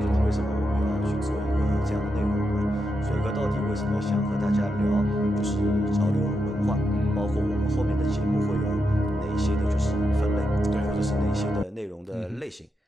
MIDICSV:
0, 0, Header, 1, 4, 480
1, 0, Start_track
1, 0, Tempo, 500000
1, 11164, End_track
2, 0, Start_track
2, 0, Title_t, "Synth texture"
2, 0, Program_c, 0, 99
2, 0, Note_on_c, 0, 73, 79
2, 3741, Note_off_c, 0, 73, 0
2, 11164, End_track
3, 0, Start_track
3, 0, Title_t, "Ambient pad"
3, 0, Program_c, 1, 92
3, 0, Note_on_c, 1, 49, 72
3, 0, Note_on_c, 1, 56, 69
3, 0, Note_on_c, 1, 63, 67
3, 11164, Note_off_c, 1, 49, 0
3, 11164, Note_off_c, 1, 56, 0
3, 11164, Note_off_c, 1, 63, 0
3, 11164, End_track
4, 0, Start_track
4, 0, Title_t, "Synth drone"
4, 0, Program_c, 2, 95
4, 0, Note_on_c, 2, 37, 65
4, 0, Note_on_c, 2, 44, 63
4, 3713, Note_off_c, 2, 37, 0
4, 3724, Note_on_c, 2, 37, 67
4, 3730, Note_off_c, 2, 44, 0
4, 3742, Note_on_c, 2, 44, 67
4, 11164, Note_off_c, 2, 37, 0
4, 11164, Note_off_c, 2, 44, 0
4, 11164, End_track
0, 0, End_of_file